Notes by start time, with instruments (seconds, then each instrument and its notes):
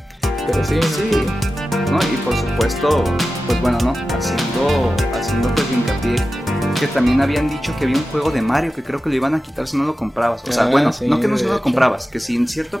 0.23 analog synth pad D3 G3 A#3 F4, clean electric guitar G3, grand piano A#3 F4 G4, kick, closed hi-hat
0.38 clean electric guitar D4, closed hi-hat
0.53 analog synth bass G1, clean electric guitar G3, closed hi-hat
0.68 analog synth bass G1, clean electric guitar A#3, closed hi-hat
0.83 clean electric guitar G3, snare, closed hi-hat
0.98 clean electric guitar G3, closed hi-hat
1.12 analog synth bass G2, clean electric guitar G4, kick, closed hi-hat
1.27 analog synth bass G1, clean electric guitar G3, closed hi-hat
1.42 clean electric guitar G3, kick, closed hi-hat
1.57 clean electric guitar D4, closed hi-hat
1.72 analog synth bass G2, clean electric guitar G3, grand piano A#3 F4 A#4, closed hi-hat
1.87 analog synth bass G2, clean electric guitar A#3, closed hi-hat
2.02 clean electric guitar G3, snare, closed hi-hat
2.16 clean electric guitar G3, closed hi-hat
2.31 analog synth bass G1, clean electric guitar G4, closed hi-hat
2.46 analog synth bass G1, clean electric guitar G3
2.61 analog synth pad C3 F3, clean electric guitar F3, grand piano C4 F4 G4, kick, closed hi-hat
2.76 clean electric guitar C4, closed hi-hat
2.91 analog synth bass F1, clean electric guitar F3, closed hi-hat
3.05 analog synth bass F1, clean electric guitar A3, closed hi-hat
3.20 clean electric guitar F3, snare, closed hi-hat
3.35 clean electric guitar F3, closed hi-hat
3.50 analog synth bass F2, clean electric guitar F4, kick, closed hi-hat
3.65 analog synth bass F1, clean electric guitar F3, closed hi-hat
3.80 clean electric guitar F3, kick, closed hi-hat
3.95 clean electric guitar C4, closed hi-hat
4.09 analog synth bass F2, clean electric guitar F3, grand piano C4 F4 A#4, kick, closed hi-hat
4.24 analog synth bass F2, clean electric guitar A3, closed hi-hat
4.39 clean electric guitar F3, snare, closed hi-hat
4.54 clean electric guitar F3, snare, closed hi-hat
4.69 analog synth bass F1, clean electric guitar F4, closed hi-hat
4.84 analog synth bass F1, clean electric guitar F3
4.98 analog synth pad D3 A#3, clean electric guitar G3, grand piano A#3 F4 G4, kick, closed hi-hat
5.13 clean electric guitar D4, closed hi-hat
5.28 analog synth bass G1, clean electric guitar G3, closed hi-hat
5.43 analog synth bass G1, clean electric guitar A#3, closed hi-hat
5.58 clean electric guitar G3, snare, closed hi-hat
5.73 clean electric guitar G3, closed hi-hat
5.88 analog synth bass G2, clean electric guitar G4, kick, closed hi-hat
6.02 analog synth bass G1, clean electric guitar G3, closed hi-hat
6.17 clean electric guitar G3, kick, closed hi-hat
6.32 clean electric guitar D4, closed hi-hat
6.47 analog synth bass G2, clean electric guitar G3, grand piano A#3 F4 A#4, closed hi-hat
6.62 analog synth bass G2, clean electric guitar A#3, closed hi-hat
6.77 clean electric guitar G3, snare, closed hi-hat
6.92 clean electric guitar G3, closed hi-hat
7.06 analog synth bass G1, clean electric guitar G4, closed hi-hat
7.21 analog synth bass G1, clean electric guitar G3
7.36 analog synth pad C3 E3 A3 E4, clean electric guitar A3, grand piano C4 E4 A4, kick, closed hi-hat
7.51 clean electric guitar E4, closed hi-hat
7.66 analog synth bass A1, clean electric guitar A3, closed hi-hat
7.81 analog synth bass A1, clean electric guitar C4, closed hi-hat
7.96 clean electric guitar A3, snare, closed hi-hat
8.10 clean electric guitar A3, closed hi-hat
8.25 analog synth bass A2, clean electric guitar A4, kick, closed hi-hat
8.40 analog synth bass A1, clean electric guitar A3, closed hi-hat
8.55 clean electric guitar A3, kick, closed hi-hat
8.70 clean electric guitar E4, closed hi-hat
8.85 analog synth bass A2, clean electric guitar A3, grand piano C4 E4 D5, kick, closed hi-hat
8.99 analog synth bass A2, clean electric guitar A4, closed hi-hat
9.14 clean electric guitar E4, snare, closed hi-hat
9.29 clean electric guitar A3, snare, closed hi-hat
9.44 analog synth bass A1, clean electric guitar A3, closed hi-hat
9.59 analog synth bass A1, clean electric guitar A3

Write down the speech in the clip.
Pero sí, no sí. No, y por supuesto, pues bueno, ¿no? Haciendo, haciendo pues hincapié que también habían dicho que había un juego de Mario que creo que lo iban a quitar si no lo comprabas. O sea, ah, bueno, no que no si no lo comprabas, que si en cierto